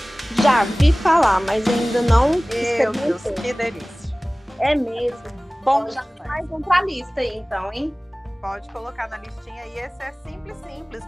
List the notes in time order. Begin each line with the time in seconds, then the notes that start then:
0.19 ride
0.37 snare, open hi-hat
0.80 kick, ride
1.23 ride
1.48 ride
1.65 snare, open hi-hat
2.08 kick, ride
2.33 ride
2.51 ride
2.94 snare, ride
3.36 snare, ride
3.63 snare
3.80 snare, ride
4.04 kick
4.22 kick, ride
4.48 snare
4.65 kick, ride
5.08 snare, ride
5.51 ride
5.93 ride
6.37 ride
6.61 kick
6.80 snare, ride
7.05 snare
7.23 snare, ride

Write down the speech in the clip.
já vi falar, mas ainda não Meu Deus, que delícia. É mesmo. Bom Já demais. faz um pra lista aí, então, hein? Pode colocar na listinha. E esse é simples, simples.